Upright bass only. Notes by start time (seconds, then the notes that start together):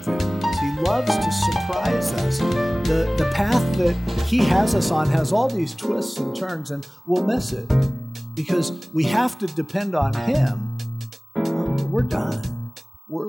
Already playing: F2
0.19 G2
0.52 F2
0.73 muted upright bass stroke
0.85 A2
1.18 G2
1.51 F2
1.72 muted upright bass stroke
1.84 A#1
2.17 C2
2.38 muted upright bass stroke
2.51 A#1
2.84 A1
3.18 F1
3.51 C2
3.83 A#1
4.17 D2
4.72 A2
4.85 A#2
5.05 C3
5.18 A#2
7.37 A2
7.50 A#2
7.70 C3
7.83 A#2
10.01 A2
10.14 A#2
10.34 C3
10.47 A#2
11.66 C#3
11.98 B2
12.12 A2
12.44 A#2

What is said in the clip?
things. He loves to surprise us. The, the path that He has us on has all these twists and turns, and we'll miss it because we have to depend on Him, we're done. We're